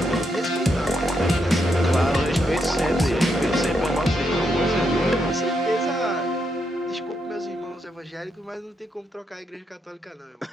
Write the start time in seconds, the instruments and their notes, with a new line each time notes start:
Already playing: wobble bass F#1, supersaw synth C4 F4 F5
0.02 closed hi-hat
0.13 cross-stick, snare
0.23 closed hi-hat, ride
0.34 cross-stick
0.44 distorted electric guitar F4 C5 F5, closed hi-hat
0.56 closed hi-hat
0.66 wobble bass F1, kick, closed hi-hat, ride
0.87 wobble bass F1, cross-stick, closed hi-hat
0.91 closed hi-hat
0.94 closed hi-hat
1.08 closed hi-hat, ride
1.19 wobble bass F2
1.29 distorted electric guitar F4 C5 F5, kick, open hi-hat
1.51 snare, clap, closed hi-hat, ride
1.72 closed hi-hat
1.93 closed hi-hat, ride
2.05 wobble bass F1
2.14 distorted electric guitar F4 C5 F5, kick, cross-stick, closed hi-hat
2.26 closed hi-hat
2.36 kick, closed hi-hat, ride
2.47 wobble bass F1
2.57 cross-stick, closed hi-hat
2.61 closed hi-hat
2.64 closed hi-hat
2.79 closed hi-hat, ride
2.90 wobble bass F1
3.00 kick, open hi-hat
3.11 wobble bass G#1
3.21 snare, clap, closed hi-hat, ride
3.42 closed hi-hat
3.53 wobble bass F1, distorted electric guitar F4 C5 F5, cross-stick, snare
3.64 closed hi-hat, ride
3.75 wobble bass F#1, cross-stick
3.85 closed hi-hat
3.96 closed hi-hat
4.06 wobble bass F1, supersaw synth C4 F4 C5, distorted electric guitar F4 C5 F5, kick
5.13 cross-stick